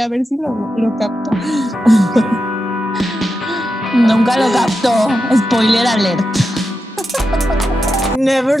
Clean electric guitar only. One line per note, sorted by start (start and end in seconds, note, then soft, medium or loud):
0.46 1.71 G3 medium
0.46 1.71 B3 medium
0.46 1.72 D4 medium
0.46 1.72 E4 medium
0.50 1.73 B4 medium
1.73 2.13 G3 medium
1.73 2.13 B3 medium
1.73 2.14 D4 medium
1.73 2.14 F#4 medium
1.73 2.14 B4 medium
2.14 3.38 G3 medium
2.14 3.39 B3 medium
2.14 3.39 D4 medium
2.14 3.40 F#4 medium
2.14 3.40 B4 loud
3.41 3.81 G3 medium
3.41 3.81 B3 medium
3.41 3.81 D4 medium
3.41 3.82 F#4 medium
3.41 3.82 B4 medium
3.82 5.06 G3 medium
3.82 5.07 B3 medium
3.82 5.07 C4 medium
3.82 5.08 E4 medium
3.86 5.08 B4 loud
5.09 5.49 G3 medium
5.09 5.49 B3 medium
5.09 5.49 D4 medium
5.09 5.50 F#4 medium
5.09 5.50 B4 medium
5.50 6.74 G3 medium
5.50 6.75 B3 medium
5.50 6.75 D4 medium
5.50 6.76 F#4 medium
5.54 6.76 B4 medium
7.18 8.15 G3 medium
7.18 8.15 B3 medium
7.18 8.15 D4 medium
7.18 8.15 E4 medium
7.18 8.15 B4 loud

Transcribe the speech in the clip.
a ver si lo, lo capta. Nunca lo captó. Spoiler alert. Never